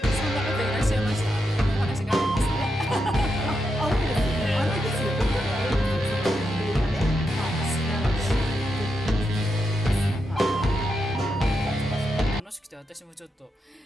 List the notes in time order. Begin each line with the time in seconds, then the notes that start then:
Already playing: C5
0.03 C1 C2, kick, crash
0.80 G#1 G#2, kick
1.07 open hi-hat
1.58 G1 G2, kick
1.85 C1 C2
2.10 C6, snare, open hi-hat
2.35 C1 C2 A#5, kick
2.62 G5
2.88 C1 C2 A#5, snare
3.13 C#1 C#2 G5, kick, open hi-hat
3.39 F5
3.64 D#5
3.90 C1 C2 F5, kick
4.15 D#1 D#2 D#5, kick, open hi-hat
4.42 G1 G2 C5
4.67 C#1 C#2 A#4
4.93 C5
5.19 C1 C2 A#4, kick, open hi-hat
5.71 G1 G2 C5, kick
5.97 C1 C2
6.24 snare, open hi-hat
6.75 C#1 C#2, kick
7.00 D#1 D#2, kick, snare
7.27 C1 C2, open hi-hat
7.52 D#1 D#2
8.05 C1 C2, kick
8.30 C1 C2, kick, open hi-hat
9.08 G#1 G#2, kick
9.34 open hi-hat
9.85 G1 G2, kick
10.12 C1 C2
10.37 C6, snare, open hi-hat
10.63 C1 C2 A#5, kick
10.89 G5
11.15 C1 C2 A#5, snare
11.40 C#1 C#2 G5, kick, open hi-hat
11.67 F5
11.91 D#5
12.18 C1 C2 F5, kick